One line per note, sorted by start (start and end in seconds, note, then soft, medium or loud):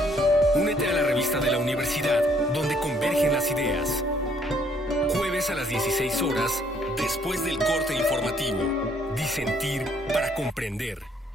0.00 0.11 A2 medium
0.00 0.13 C#4 medium
0.00 0.13 E4 medium
0.00 0.14 G4 medium
0.00 0.14 D#5 medium
0.17 0.73 D3 medium
0.17 0.79 D5 loud
0.55 2.37 D4 medium
0.77 1.34 D3 medium
0.77 1.76 F#4 medium
0.77 1.36 D5 medium
1.16 2.61 C4 medium
1.39 1.96 D3 medium
1.39 2.04 E5 loud
1.77 3.24 F#4 medium
2.01 2.58 D3 medium
2.01 2.66 D5 medium
2.38 2.60 D4 medium
2.63 3.20 D3 medium
2.63 3.02 A4 medium
3.02 4.86 D4 medium
3.02 4.22 D5 medium
3.25 3.82 D3 medium
3.25 4.24 F#4 medium
3.65 5.10 C4 medium
3.87 4.44 D3 medium
4.25 5.12 F#4 medium
4.49 5.07 D3 medium
4.49 4.89 C5 medium
4.87 5.08 D4 medium
4.87 5.12 D5 medium
5.12 5.69 A2 medium
5.12 5.71 C#5 medium
5.50 7.36 E4 medium
5.74 6.31 A2 medium
5.74 6.73 G4 medium
5.74 6.32 C#5 medium
6.12 7.57 C#4 medium
6.30 6.35 B4 medium
6.35 6.92 A2 medium
6.35 6.98 C5 medium
6.74 7.57 G4 medium
6.99 7.56 A2 medium
6.99 7.56 C#5 medium
7.36 7.95 E4 medium
7.58 8.16 A2 medium
7.58 7.95 D#5 loud
7.96 9.82 E4 medium
7.96 9.18 E5 medium
8.21 8.79 A2 medium
8.21 9.20 G4 medium
8.59 10.04 C#4 medium
8.82 9.40 A2 medium
9.21 10.04 G4 medium
9.44 10.02 A2 medium
9.44 9.81 E5 medium
9.84 10.05 E4 medium
9.84 10.10 G5 medium
10.07 10.50 E3 medium
10.07 10.50 E5 medium
10.44 10.50 G#4 medium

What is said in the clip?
Únete a la revista de la universidad donde convergen las ideas. Jueves a las 16 horas, después del corte informativo. Disentir para comprender.